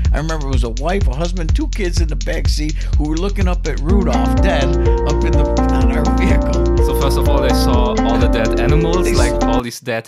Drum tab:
HH |xxxxxxxxxxxxxxxx|xxxxxxxxxxxxxxxx|xxxxxxxxxxxxxxxx|xxxxxxxxxxxxxxxx|
BD |o---o---o---o---|o---o---o---o---|o---o---o---o---|o---o---o---o---|

HH |xxxxxxxxxxxxxxxx|
BD |o---o---o---o---|